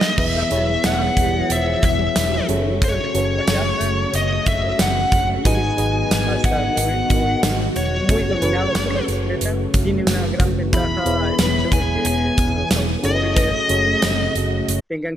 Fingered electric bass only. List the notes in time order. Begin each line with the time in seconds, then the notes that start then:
0.18 E1
0.51 E1
0.84 E1
1.17 E1
1.50 E1
1.83 E1
2.16 E1
2.49 F#1
3.15 F#1
3.47 F#1
3.80 F#1
4.13 F#1
4.46 F#1
4.79 F#1
5.12 F#1
5.45 G#1
5.78 G#1
6.11 G#1
6.44 G#1
6.77 G#1
7.10 G#1
7.43 G#1
7.76 E1
8.09 F#1
8.42 F#1
8.75 F#1
9.08 F#1
9.41 F#1
9.74 F#1
10.07 F#1
10.40 F#1
10.73 E1
11.06 E1
11.39 E1
11.72 E1
12.05 E1
12.38 E1
12.71 E1
13.04 F#1
13.70 F#1
14.03 F#1
14.35 F#1
14.68 F#1